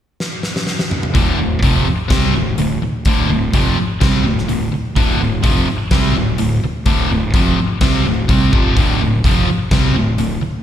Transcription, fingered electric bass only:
1.15 1.37 D1 medium
1.39 1.61 D1 medium
1.62 1.84 F1 medium
1.88 muted fingered electric bass stroke soft
2.10 2.32 C2 medium
2.35 2.57 D1 medium
2.58 2.80 D1 medium
2.82 muted fingered electric bass stroke soft
3.06 3.28 D1 medium
3.29 3.51 D1 medium
3.54 3.76 F1 medium
3.78 muted fingered electric bass stroke soft
4.01 4.23 C2 loud
4.26 4.48 D1 medium
4.49 4.71 D1 medium
4.72 muted fingered electric bass stroke soft
4.96 5.18 D1 medium
5.20 5.42 D1 medium
5.44 5.66 F1 medium
5.68 muted fingered electric bass stroke soft
5.91 6.13 C2 medium
6.15 6.37 D1 medium
6.40 6.61 D1 medium
6.63 muted fingered electric bass stroke soft
6.86 7.08 D1 medium
7.11 7.33 D1 medium
7.33 7.56 F1 medium
7.59 muted fingered electric bass stroke soft
7.81 8.03 C2 medium
8.06 8.28 D1 medium
8.29 8.51 C2 medium
8.53 8.75 F1 medium
8.77 8.99 D1 medium
9.00 9.22 D1 medium
9.24 9.46 F1 medium
9.47 muted fingered electric bass stroke soft
9.71 9.93 C2 medium
9.94 10.17 D1 medium
10.17 10.40 D1 medium
10.42 muted fingered electric bass stroke soft

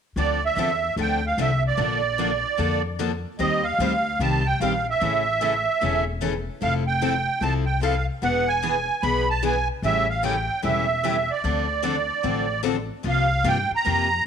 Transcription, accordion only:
0.18 0.44 D5 medium
0.45 0.95 E5 medium
1.01 1.26 G5 medium
1.26 1.40 F5 medium
1.41 1.63 E5 medium
1.67 2.82 D5 medium
3.39 3.66 D#5 medium
3.63 4.21 F5 medium
4.22 4.47 A5 medium
4.46 4.60 G5 medium
4.61 4.87 F5 medium
4.90 6.05 E5 medium
6.63 6.74 F5 medium
6.87 7.44 G5 medium
7.42 7.54 A5 medium
7.66 7.80 G5 medium
7.83 8.06 F5 medium
8.23 8.49 F#5 medium
8.48 9.04 G#5 medium
9.03 9.29 B5 medium
9.30 9.44 A5 medium
9.46 9.68 G#5 medium
9.85 10.08 E5 loud
10.10 10.23 F5 medium
10.24 10.61 G5 medium
10.64 11.32 E5 medium
11.31 12.61 D5 medium
13.09 13.48 F5 medium
13.48 13.71 G5 medium
13.75 14.24 A#5 loud

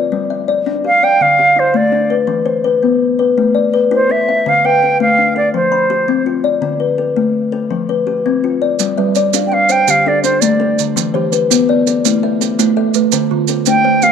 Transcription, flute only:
0.87 1.05 F5 medium
1.04 1.23 G5 medium
1.22 1.61 F5 medium
1.59 1.78 C5 medium
1.76 2.16 D5 medium
3.94 4.13 C5 medium
4.11 4.50 E5 medium
4.49 4.67 F5 medium
4.66 5.01 G5 medium
5.02 5.34 F5 medium
5.37 5.53 D5 medium
5.55 6.23 C5 medium
9.47 9.55 G5 medium
9.53 9.73 F5 medium
9.72 9.92 G5 medium
9.90 10.10 F5 medium
10.08 10.23 D5 medium
10.24 10.42 C5 medium
10.41 10.82 D5 medium
13.68 14.05 G5 loud
14.03 14.12 F5 medium

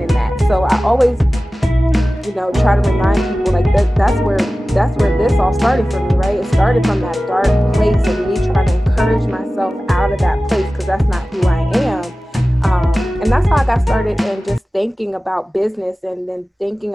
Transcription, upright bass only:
0.10 1.17 C#2 loud
1.20 1.31 C#2 loud
1.63 2.06 B1 medium
2.55 2.81 B1 loud
2.86 3.02 A#1 medium
3.35 muted upright bass stroke soft
3.47 3.73 F#1 medium
3.97 muted upright bass stroke medium
4.08 4.35 G#1 medium
4.69 4.86 A#1 medium
5.00 6.06 C#2 loud
6.10 6.20 C#2 loud
6.53 6.96 B1 medium
7.45 7.71 B1 loud
7.75 7.92 A#1 loud
8.25 muted upright bass stroke medium
8.37 8.63 G#1 medium
8.86 muted upright bass stroke soft
8.98 9.24 A#1 medium
9.90 10.96 C#2 loud
11.00 11.10 C#2 medium
11.43 11.86 B1 medium
12.35 12.61 B1 loud
12.65 12.82 A#1 medium
13.15 muted upright bass stroke soft
13.27 13.53 F#1 medium
13.76 muted upright bass stroke soft
13.88 14.14 G#1 medium
14.49 14.58 A#1 medium

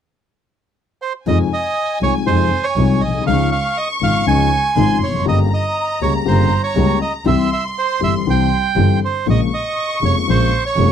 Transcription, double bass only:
1.27 1.47 F2 medium
2.01 2.22 C2 soft
2.26 2.47 F2 medium
2.76 2.97 C2 medium
3.01 3.26 B1 soft
3.27 3.47 C#2 medium
4.01 4.22 G#1 soft
4.26 4.47 C#2 medium
4.76 4.97 G#1 medium
5.02 5.25 F1 soft
5.26 5.47 G1 medium
6.01 6.22 C#2 soft
6.26 6.47 G1 medium
6.75 6.97 C#2 medium
7.25 7.47 C2 medium
8.01 8.22 G1 soft
8.26 8.47 C2 medium
8.76 8.98 G1 medium
9.27 9.48 A#1 medium
10.02 10.23 F1 soft
10.27 10.48 A#1 medium
10.77 10.91 F1 medium

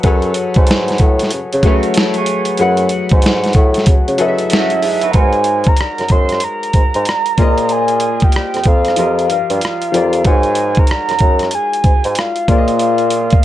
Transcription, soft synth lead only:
4.20 5.13 E5 loud
5.11 5.18 A#5 medium
5.16 5.70 G#5 loud
5.68 6.13 A#5 loud
6.12 6.45 C6 loud
6.44 7.74 A#5 medium
7.72 8.25 G#5 loud
8.24 8.69 G5 loud
8.68 9.30 F5 loud
9.32 10.29 F5 medium
10.28 10.81 G#5 medium
10.79 11.54 A#5 loud
11.55 12.21 G#5 medium
12.19 12.82 F5 medium
12.82 13.45 F5 medium

